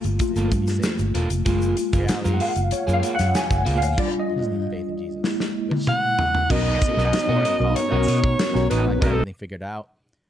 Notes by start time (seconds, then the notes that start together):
Already playing: A3 A#3 F4
0.04 G1, muted clean electric guitar stroke, closed hi-hat, shaker
0.19 A3 A#3 F4, muted clean electric guitar stroke, kick, closed hi-hat, shaker
0.36 G1 A#3 F4 A4, closed hi-hat, shaker
0.52 G2, muted clean electric guitar stroke, kick, closed hi-hat, shaker
0.67 muted clean electric guitar stroke, snare, closed hi-hat, shaker
0.83 snare, closed hi-hat, shaker
0.99 G1, muted clean electric guitar stroke, closed hi-hat, shaker
1.14 E1 A#3 F4 A4, closed hi-hat
1.30 F1, muted clean electric guitar stroke, closed hi-hat, shaker
1.45 F#1 G#3 A#3 F4 G#4, kick, closed hi-hat, shaker
1.62 shaker
1.77 muted clean electric guitar stroke, closed hi-hat, shaker
1.93 F#1 A#3 F4 G#4, kick, closed hi-hat, shaker
2.08 muted clean electric guitar stroke, snare, closed hi-hat, shaker
2.24 F#2 A#3 F4 A#4, shaker
2.34 F#5
2.40 A#3 F4 G#4 F5, open hi-hat
2.56 F#1, muted clean electric guitar stroke, closed hi-hat, shaker
2.71 C#5, muted clean electric guitar stroke, muted fingered electric bass stroke, closed hi-hat, shaker
2.87 F#2 A#3 F4 G#4, shaker
2.93 F5
3.03 A#3 F4 G#4, closed hi-hat, shaker
3.15 F#5, muted clean electric guitar stroke
3.19 F#2, snare, closed hi-hat, shaker
3.35 G#5, muted clean electric guitar stroke, snare, closed hi-hat, shaker
3.50 F#1, muted clean electric guitar stroke, kick, snare, shaker
3.65 C#2 A#3 F4 G#4, closed hi-hat
3.78 F5, muted clean electric guitar stroke
3.82 D2, closed hi-hat, shaker
3.97 G3 D4 F4 D5, kick, crash
4.19 D#5
5.23 G#3 A#3 E4, snare
5.40 snare
5.71 high tom
5.87 F#5, mid tom
6.19 floor tom
6.35 floor tom
6.50 B1 B3 C#4 D#4 F#4 A#4 D#5, kick, crash
6.81 muted clean electric guitar stroke, kick, closed hi-hat
6.97 B1 F#4 A#4 D#5, snare
7.12 B3 C#4 D#4 F#4 C#5, muted clean electric guitar stroke, snare, closed hi-hat
7.29 B2 F#4 A#4 F#5
7.44 F#4 A#4 D#5, closed hi-hat
7.59 B1 B3 C#4 D#4 F#4 A#4, muted clean electric guitar stroke
7.76 C#5, muted clean electric guitar stroke, closed hi-hat
7.91 B1 B3 C#4 D#4 F#4 A#4 D#5
8.07 B2 F#4 A#4 D#5, closed hi-hat
8.24 kick
8.39 snare, closed hi-hat
8.54 B1 B3 C#4 D#4 F#4 C#5, muted clean electric guitar stroke, snare
8.70 A1 F#4 A#4 B4 D#5, closed hi-hat
8.86 A#1, muted clean electric guitar stroke
9.01 B1 A3 C4 D#4 F#4 A4 A#4 C5 D#5, kick, closed hi-hat
9.08 B4